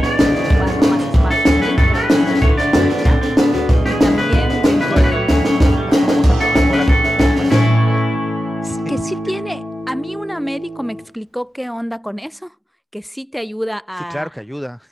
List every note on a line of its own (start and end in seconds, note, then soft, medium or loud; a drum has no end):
0.00 0.47 E2 loud
0.00 0.17 E2 medium
0.00 0.17 B2 medium
0.00 0.65 D5 loud
0.00 muted upright bass stroke medium
0.00 snare soft
0.18 0.30 A1 medium
0.18 0.33 E2 medium
0.18 0.33 C#3 medium
0.18 0.49 D3 medium
0.18 0.49 G#3 medium
0.18 0.50 B3 loud
0.18 0.50 E4 medium
0.18 snare loud
0.18 hi-hat pedal medium
0.35 0.49 E2 medium
0.35 0.50 C#3 medium
0.35 muted upright bass stroke medium
0.35 snare soft
0.43 snare soft
0.50 0.62 C#2 medium
0.50 0.65 E2 medium
0.50 0.81 F#2 loud
0.50 0.66 D3 medium
0.50 kick loud
0.50 snare soft
0.65 0.81 E2 medium
0.65 0.81 D3 medium
0.65 0.95 C#5 loud
0.65 snare soft
0.82 0.97 E2 medium
0.82 0.94 E2 medium
0.82 1.13 G#2 medium
0.82 0.97 C#3 loud
0.82 snare loud
0.82 hi-hat pedal medium
0.98 1.10 G#1 medium
0.98 1.13 E2 medium
0.98 1.13 C#3 medium
0.98 snare soft
1.14 1.25 A1 loud
1.14 1.29 A2 medium
1.14 1.75 A2 medium
1.14 1.29 E3 medium
1.14 kick loud
1.14 snare soft
1.30 1.45 A2 medium
1.30 1.45 E3 medium
1.30 1.61 A4 medium
1.30 snare soft
1.45 1.57 D2 loud
1.45 1.60 A2 medium
1.45 1.61 E3 medium
1.45 1.61 F#3 loud
1.45 1.62 A3 medium
1.45 1.62 C#4 medium
1.45 1.62 E4 loud
1.45 snare loud
1.45 hi-hat pedal medium
1.62 1.77 A2 medium
1.62 1.77 F#3 medium
1.62 1.79 C#4 medium
1.62 1.78 E4 medium
1.62 1.77 B4 medium
1.62 snare soft
1.77 2.39 E2 loud
1.77 1.89 F#2 medium
1.77 1.92 A2 medium
1.77 1.93 G3 medium
1.77 1.93 A4 medium
1.77 kick loud
1.77 snare soft
1.94 2.09 A2 medium
1.94 2.09 G3 medium
1.94 2.38 B4 medium
1.94 snare soft
2.10 2.21 A2 medium
2.10 2.24 A2 loud
2.10 2.25 E3 medium
2.10 2.25 F#3 loud
2.10 2.26 A3 medium
2.10 2.26 C#4 medium
2.10 2.24 E4 medium
2.10 snare loud
2.10 hi-hat pedal medium
2.25 2.37 F#2 medium
2.25 2.41 A2 medium
2.25 2.41 F#3 medium
2.25 2.42 C#4 medium
2.25 2.41 E4 medium
2.25 snare soft
2.34 snare soft
2.42 2.53 D2 loud
2.42 2.72 D3 loud
2.42 2.57 D3 medium
2.42 2.57 A3 medium
2.42 2.47 C#5 loud
2.42 kick loud
2.42 snare soft
2.57 2.72 D3 medium
2.57 2.73 A3 medium
2.57 3.53 D5 loud
2.57 muted upright bass stroke medium
2.57 snare soft
2.73 2.85 F#2 loud
2.73 2.89 D3 medium
2.73 2.88 D3 medium
2.73 2.89 A3 medium
2.73 2.88 B3 medium
2.73 2.90 D4 medium
2.73 2.89 F#4 medium
2.73 snare loud
2.73 hi-hat pedal medium
2.89 3.04 D3 medium
2.89 3.04 B3 medium
2.89 3.06 D4 soft
2.89 3.05 F#4 medium
2.89 muted upright bass stroke medium
2.89 snare soft
2.97 snare soft
3.05 3.66 A2 loud
3.05 3.16 B2 medium
3.05 3.20 D3 medium
3.05 3.20 C4 loud
3.05 kick loud
3.05 snare soft
3.21 3.36 D3 medium
3.21 3.36 C4 medium
3.21 snare soft
3.37 3.52 D3 medium
3.37 3.48 D3 medium
3.37 3.53 D3 medium
3.37 3.53 A3 medium
3.37 3.52 B3 medium
3.37 3.53 D4 medium
3.37 3.52 F#4 medium
3.37 snare loud
3.37 hi-hat pedal medium
3.53 3.64 D2 medium
3.53 3.68 D3 medium
3.53 3.68 B3 medium
3.53 3.69 D4 medium
3.53 3.68 F#4 medium
3.53 snare soft
3.69 3.80 E1 medium
3.69 3.84 E2 medium
3.69 4.30 E2 loud
3.69 3.84 B2 medium
3.69 kick loud
3.69 snare soft
3.85 3.99 E2 medium
3.85 4.00 B2 medium
3.85 4.18 G#4 medium
3.85 muted upright bass stroke medium
3.85 snare soft
4.00 4.12 A1 medium
4.00 4.15 E2 medium
4.00 4.16 C#3 medium
4.00 4.16 D3 medium
4.00 4.17 G#3 loud
4.00 4.17 B3 medium
4.00 4.15 E4 loud
4.00 snare loud
4.00 hi-hat pedal medium
4.16 4.31 E2 medium
4.16 4.31 C#3 medium
4.16 4.33 B3 medium
4.16 4.32 E4 medium
4.16 4.62 B4 loud
4.16 muted upright bass stroke medium
4.16 snare soft
4.32 4.44 C#2 medium
4.32 4.47 E2 medium
4.32 4.93 B2 medium
4.32 4.47 D3 medium
4.32 kick loud
4.32 snare soft
4.49 4.63 E2 medium
4.49 4.63 D3 medium
4.49 snare soft
4.63 4.76 E2 loud
4.63 4.79 E2 medium
4.63 4.80 C#3 loud
4.63 4.79 D3 medium
4.63 4.80 G#3 medium
4.63 4.80 B3 loud
4.63 4.79 E4 loud
4.63 snare loud
4.63 hi-hat pedal medium
4.80 4.92 B1 loud
4.80 4.95 E2 medium
4.80 4.95 C#3 medium
4.80 4.97 B3 medium
4.80 4.96 E4 medium
4.80 4.97 B4 loud
4.80 snare soft
4.96 5.07 A1 medium
4.96 5.11 A2 medium
4.96 5.57 A2 loud
4.96 5.11 E3 loud
4.96 5.03 C#5 loud
4.96 kick loud
4.96 snare medium
5.04 5.11 B4 medium
5.12 5.27 A2 medium
5.12 5.27 E3 medium
5.12 5.89 C#5 loud
5.28 5.40 D2 medium
5.28 5.43 A2 medium
5.28 5.44 E3 medium
5.28 5.43 F#3 medium
5.28 5.44 A3 medium
5.28 5.44 C#4 medium
5.28 5.43 E4 loud
5.28 snare medium
5.28 hi-hat pedal medium
5.44 5.59 A2 medium
5.44 5.59 F#3 medium
5.44 5.60 C#4 soft
5.44 5.59 E4 medium
5.44 snare medium
5.60 6.21 E2 medium
5.60 5.71 F#2 medium
5.60 5.75 A2 medium
5.60 5.75 G3 medium
5.60 kick loud
5.60 snare medium
5.77 5.91 A2 medium
5.77 5.91 G3 medium
5.91 6.03 A2 medium
5.91 6.07 A2 medium
5.91 6.07 E3 medium
5.91 6.07 F#3 medium
5.91 6.07 A3 medium
5.91 6.08 C#4 medium
5.91 6.07 E4 loud
5.91 snare loud
5.91 hi-hat pedal medium
6.07 6.19 F#2 medium
6.07 6.22 A2 medium
6.07 6.22 F#3 medium
6.07 6.24 C#4 soft
6.07 6.23 E4 medium
6.07 snare loud
6.24 6.36 A1 loud
6.24 6.38 A2 medium
6.24 6.84 A2 medium
6.24 6.39 E3 medium
6.24 kick loud
6.24 snare soft
6.24 crash loud
6.40 6.54 A2 medium
6.40 6.54 E3 medium
6.40 6.73 A4 medium
6.40 snare soft
6.55 6.67 C#2 loud
6.55 6.70 A2 medium
6.55 6.71 E3 medium
6.55 6.70 F#3 medium
6.55 6.71 A3 medium
6.55 6.71 C#4 medium
6.55 6.70 E4 loud
6.55 kick medium
6.55 snare loud
6.55 hi-hat pedal medium
6.71 6.86 A2 medium
6.71 6.86 F#3 medium
6.71 6.88 C#4 medium
6.71 6.87 E4 medium
6.71 6.89 B4 loud
6.71 snare soft
6.80 snare soft
6.87 6.99 A1 medium
6.87 7.48 E2 medium
6.87 7.02 A2 medium
6.87 7.02 E3 medium
6.87 7.33 A4 medium
6.87 kick loud
6.87 snare soft
7.04 7.18 A2 medium
7.04 7.18 E3 medium
7.04 snare soft
7.19 7.31 C#2 medium
7.19 7.33 A2 medium
7.19 7.34 E3 medium
7.19 7.34 F#3 loud
7.19 7.35 A3 medium
7.19 7.35 C#4 medium
7.19 7.33 E4 loud
7.19 kick medium
7.19 snare loud
7.19 hi-hat pedal medium
7.35 7.49 A2 medium
7.35 7.50 F#3 medium
7.35 7.51 C#4 medium
7.35 7.50 E4 medium
7.35 snare soft
7.44 snare soft
7.49 10.73 A1 loud
7.49 10.99 A2 medium
7.49 11.00 A2 medium
7.49 11.00 E3 medium
7.49 11.01 E3 medium
7.49 11.01 A3 medium
7.49 11.02 A3 medium
7.49 11.02 C#4 loud
7.49 11.03 C#4 medium
7.49 10.73 E4 medium
7.49 11.02 E4 loud
7.49 snare loud
7.49 floor tom loud
7.49 splash medium
7.54 11.04 E4 loud
7.54 11.04 A4 loud